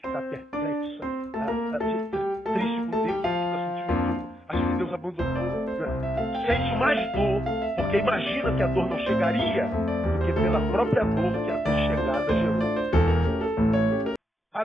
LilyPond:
<<
  \new Staff \with { instrumentName = "Grand piano" } { \time 2/4 \key bes \lydian \tempo 4 = 93 <c' c'' c'''>8. <d' d'' d'''>8. <c' c'' c'''>8 | <a a' a''>16 <bes bes' bes''>8 <a a' a''>8 <g g' g''>8 <a a' a''>16 | <bes bes' bes''>8 <a a' a''>16 <g g' g''>16 <f f' f''>4~ | <f f' f''>4. r8 |
c''16 d''8 c''8 e''16 f''16 g''16 | f''8 e''16 f''16 e''8 f''16 e''16 | d''16 e''8 d''8 e''8 d''16 | c''16 f''16 e''8. d''8 c''16 |
a'16 bes'8 a'8 c''16 d''16 e''16 | d''8 c''16 d''16 c''8 d''16 c''16 | a'16 bes'8 a'8 cis''8 bes'16 | }
  \new Staff \with { instrumentName = "Grand piano" } { \time 2/4 \key bes \lydian r2 | r2 | r2 | <f, bes d' f'>8 r8 <f, bes d' f'>8 r8 |
<f,, f,>8 <a c' a'>8 <c, c>8 <a c' a'>8 | <f,, f,>8 <a c' a'>8 <c, c>8 <a c' a'>8 | <g,, g,>8 <bes c' g'>8 <c, c>8 <bes c' g'>8 | <a, c'>8 <g, bes>8 <f, a>8 <e, g>8 |
<d, d>8 <a d' f'>8 <a,, a,>8 <a d' f'>8 | <d, d>8 <a d' f'>8 <a,, a,>8 <a d' f'>8 | <e,, e,>8 <a cis' g'>8 <a,, a,>8 <a cis' g'>8 | }
>>